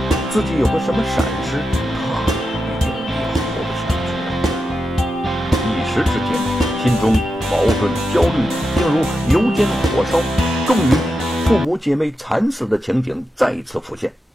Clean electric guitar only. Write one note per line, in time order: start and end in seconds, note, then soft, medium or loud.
0.00 1.73 G3 medium
0.00 1.19 C4 medium
0.00 0.11 G4 medium
0.11 0.65 G4 medium
0.39 0.92 E4 soft
0.66 1.79 G4 medium
0.92 1.46 E4 soft
1.19 1.72 C4 medium
1.47 2.53 E4 soft
1.73 2.00 C4 medium
2.00 3.35 C4 medium
2.27 2.40 G4 medium
2.40 2.81 A4 medium
2.54 3.07 E4 soft
2.81 2.94 G4 medium
2.94 3.95 A4 medium
3.08 3.61 E4 medium
3.35 4.16 C4 medium
3.62 3.95 E4 medium
3.90 6.06 F3 medium
4.17 5.52 C4 medium
4.44 4.98 G4 medium
4.71 5.24 F4 medium
4.98 6.60 G4 medium
5.25 5.78 F4 medium
5.53 6.05 C4 medium
5.79 6.12 F4 medium
6.06 6.32 B3 medium
6.33 7.68 B3 medium
6.60 7.14 G4 medium
6.87 7.41 D4 medium
7.14 8.76 G4 medium
7.42 7.95 D4 medium
7.69 8.28 B3 medium
7.96 8.28 D4 medium
8.23 10.96 E3 medium
8.50 9.83 C4 medium
8.77 9.29 G4 medium
9.04 9.57 E4 medium
9.30 10.44 G4 medium
9.58 9.71 D4 medium
9.71 10.10 E4 soft
9.85 10.38 C4 medium
10.11 10.92 E4 medium
10.39 10.64 B3 medium
10.65 11.18 B3 medium
10.93 11.06 D4 medium
11.06 11.45 E4 medium
11.19 11.65 B3 medium
11.47 11.65 E4 medium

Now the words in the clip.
自己有个什么闪失，他必定也活不下去了。一时之间，心中矛盾焦虑，竟如油煎火烧。终于，父母姐妹惨死的情景再次浮现，